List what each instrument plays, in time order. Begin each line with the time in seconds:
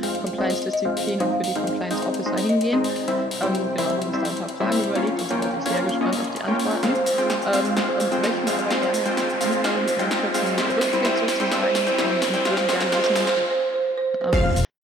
Already playing: riser
0.03 analog synth bass F1, supersaw synth G#3 C4 F4 C5 F5, open hi-hat
0.15 closed hi-hat
0.27 closed hi-hat
0.38 analog synth bass F1, supersaw synth G#3 C4 F4 C5 D#5
0.50 open hi-hat
0.62 closed hi-hat
0.73 marimba D#5, closed hi-hat
0.85 analog synth bass F1, supersaw synth G#3 C4 F4 C5 F5
0.97 open hi-hat
1.09 closed hi-hat
1.20 analog synth bass G#1, supersaw synth G#3 C4 D#4 C5 D#5, marimba F5, closed hi-hat
1.32 marimba F5
1.44 open hi-hat
1.55 analog synth bass G#1, supersaw synth G#3 C4 D#4 C5 F5, closed hi-hat
1.67 closed hi-hat
1.91 analog synth bass G#1, supersaw synth G#3 C4 D#4 C5 D#5, open hi-hat
2.02 closed hi-hat
2.14 closed hi-hat
2.26 analog synth bass G#1, supersaw synth G#3 C4 D#4 C5 D#5
2.37 open hi-hat
2.49 marimba D#5, closed hi-hat
2.61 closed hi-hat
2.73 analog synth bass G#1, supersaw synth G#3 C4 D#4 C5 D#5
2.84 open hi-hat
2.96 open hi-hat
3.08 analog synth bass C2, supersaw synth G3 C4 E4 C5 E5, closed hi-hat
3.31 open hi-hat
3.43 analog synth bass C2, supersaw synth G3 C4 E4 C5 G5, closed hi-hat
3.55 closed hi-hat
3.78 analog synth bass C2, supersaw synth G3 C4 E4 C5 E5, open hi-hat
3.90 closed hi-hat
4.02 closed hi-hat
4.13 analog synth bass C2, supersaw synth G3 C4 E4 C5 E5
4.25 open hi-hat
4.37 closed hi-hat
4.49 closed hi-hat
4.60 analog synth bass C2, supersaw synth G3 C4 E4 C5 E5
4.72 open hi-hat
4.84 closed hi-hat
4.95 analog synth bass A#1, supersaw synth A#3 C#4 F4 C#5 F5, closed hi-hat
5.07 closed hi-hat
5.19 open hi-hat
5.31 analog synth bass A#1, supersaw synth A#3 C#4 F4 C#5 G5, closed hi-hat
5.42 closed hi-hat
5.66 analog synth bass A#1, supersaw synth A#3 C#4 F4 C#5 F5, open hi-hat
5.77 closed hi-hat
5.89 closed hi-hat
6.01 analog synth bass A#1, supersaw synth A#3 C#4 F4 C#5 D#5
6.13 open hi-hat
6.24 closed hi-hat
6.36 closed hi-hat
6.48 analog synth bass A#1, supersaw synth A#3 C#4 F4 C#5 G5
6.59 open hi-hat
6.71 open hi-hat
6.83 analog synth bass F1, supersaw synth G#3 C4 F4 C5 F5, snare, closed hi-hat, shaker
6.95 marimba C5, shaker
7.06 marimba C5, open hi-hat, shaker
7.18 analog synth bass F1, supersaw synth G#3 C4 F4 C5 G5, closed hi-hat, shaker
7.30 snare, closed hi-hat, shaker
7.42 shaker
7.53 analog synth bass F1, supersaw synth G#3 C4 F4 C5 F5, open hi-hat, shaker
7.65 closed hi-hat, shaker
7.77 analog synth bass F1, supersaw synth G#3 C4 F4 C5 F5, snare, closed hi-hat, shaker
7.88 marimba C5
8.00 marimba C5, open hi-hat, shaker
8.12 analog synth bass F2, supersaw synth G#3 C4 F4 C5 G5, closed hi-hat, shaker
8.24 snare, closed hi-hat, shaker
8.47 analog synth bass F2, supersaw synth G#3 C4 F4 C5 F5, open hi-hat, shaker
8.59 closed hi-hat, shaker
8.70 analog synth bass G#1, supersaw synth G#3 C4 F4 C5 F5, snare, closed hi-hat, shaker
8.82 marimba C5, shaker
8.94 marimba C5, open hi-hat, shaker
9.05 analog synth bass G#1, supersaw synth G#3 C4 F4 C5 G5, closed hi-hat, shaker
9.17 snare, closed hi-hat, shaker
9.29 shaker
9.41 analog synth bass G#1, supersaw synth G#3 C4 F4 C5 F5, open hi-hat, shaker
9.53 closed hi-hat, shaker
9.64 analog synth bass G#1, supersaw synth G#3 C4 F4 C5 F5, snare, closed hi-hat, shaker
9.76 marimba C5
9.88 marimba C5, open hi-hat, shaker
9.99 analog synth bass G#2, supersaw synth G#3 C4 F4 C5 G5, closed hi-hat, shaker
10.11 snare, closed hi-hat, shaker
10.34 analog synth bass G#2, supersaw synth G#3 C4 F4 C5 F5, open hi-hat, shaker
10.46 open hi-hat, shaker
10.58 analog synth bass C2, supersaw synth G3 C4 E4 C5 E5, snare, closed hi-hat, shaker
10.70 marimba C5, shaker
10.81 marimba C5, snare, open hi-hat, shaker
10.93 analog synth bass C2, supersaw synth G3 C4 E4 C5 G5, closed hi-hat, shaker
11.05 analog synth bass C2, supersaw synth G3 C4 E4 C5 E5, snare, closed hi-hat, shaker
11.17 marimba C5, shaker
11.28 marimba C5, snare, open hi-hat, shaker
11.40 analog synth bass C2, supersaw synth G3 C4 E4 C5 G5, closed hi-hat, shaker
11.52 analog synth bass C2, supersaw synth G3 C4 E4 C5 E5, snare, closed hi-hat, shaker
11.63 marimba C5
11.75 snare, open hi-hat, shaker
11.87 analog synth bass C2, supersaw synth G3 C4 E4 C5 G5, closed hi-hat, shaker
11.98 analog synth bass C2, supersaw synth G3 C4 E4 C5 E5, snare, closed hi-hat, shaker
12.10 marimba C5
12.22 marimba C5, snare, open hi-hat, shaker
12.34 analog synth bass C2, supersaw synth G3 C4 E4 C5 G5, closed hi-hat, shaker
12.45 analog synth bass A#1, supersaw synth G#3 C4 F4 C5 F5, snare, closed hi-hat, shaker
12.57 marimba C5, snare, closed hi-hat, shaker
12.69 analog synth bass A#1, supersaw synth G#3 C4 F4 C5 F5, snare, open hi-hat, shaker
12.80 marimba C5, snare, closed hi-hat, shaker
12.92 analog synth bass A#1, supersaw synth G#3 C4 F4 C5 F5, snare, closed hi-hat, shaker
13.04 marimba C5, snare, shaker
13.16 analog synth bass A#1, supersaw synth G#3 C4 F4 C5 F5, snare, open hi-hat, shaker
13.27 marimba C5, snare, closed hi-hat, shaker
13.51 marimba C5
13.74 marimba C5
13.98 marimba C5
14.21 marimba C5
14.33 analog synth bass F1, supersaw synth G#3 C4 F4 C5 F5, synth pluck F5, kick, closed hi-hat, crash, impact, shaker
14.45 shaker
14.56 open hi-hat, shaker